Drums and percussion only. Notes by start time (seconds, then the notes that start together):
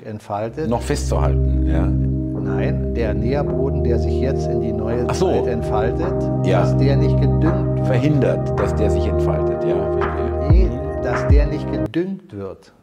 0.29 closed hi-hat
0.45 closed hi-hat
0.61 closed hi-hat
0.77 closed hi-hat
0.93 clap
1.09 closed hi-hat
1.24 closed hi-hat
1.40 closed hi-hat
1.56 closed hi-hat
1.72 closed hi-hat
1.88 closed hi-hat
2.04 closed hi-hat
2.20 closed hi-hat
2.36 clap
2.52 closed hi-hat
2.68 closed hi-hat
2.84 closed hi-hat
3.00 closed hi-hat
3.16 closed hi-hat
3.32 closed hi-hat
3.48 clap
3.64 closed hi-hat
3.72 closed hi-hat
3.96 closed hi-hat
4.12 closed hi-hat
4.28 closed hi-hat
4.44 closed hi-hat
4.46 closed hi-hat
4.52 closed hi-hat
4.54 closed hi-hat
4.57 closed hi-hat
4.60 closed hi-hat
4.75 closed hi-hat
4.91 clap
5.07 closed hi-hat
5.23 closed hi-hat
5.39 closed hi-hat
5.55 closed hi-hat
5.71 closed hi-hat
5.87 closed hi-hat
6.03 clap, closed hi-hat
6.19 closed hi-hat
6.35 closed hi-hat
6.51 closed hi-hat
6.67 closed hi-hat
6.83 closed hi-hat
6.99 closed hi-hat
7.07 closed hi-hat
7.31 closed hi-hat
7.47 clap, closed hi-hat
7.63 closed hi-hat
7.79 closed hi-hat
7.95 closed hi-hat
8.11 closed hi-hat
8.27 closed hi-hat
8.59 clap, closed hi-hat
8.75 closed hi-hat
8.91 closed hi-hat
9.23 closed hi-hat
9.38 closed hi-hat
9.54 closed hi-hat
9.70 closed hi-hat
9.86 closed hi-hat
10.02 clap, closed hi-hat
10.18 closed hi-hat
10.34 closed hi-hat
10.50 kick, closed hi-hat
10.66 closed hi-hat
10.98 closed hi-hat
11.08 closed hi-hat
11.14 clap, closed hi-hat
11.19 closed hi-hat
11.30 kick, closed hi-hat
11.46 closed hi-hat
11.62 closed hi-hat
11.78 closed hi-hat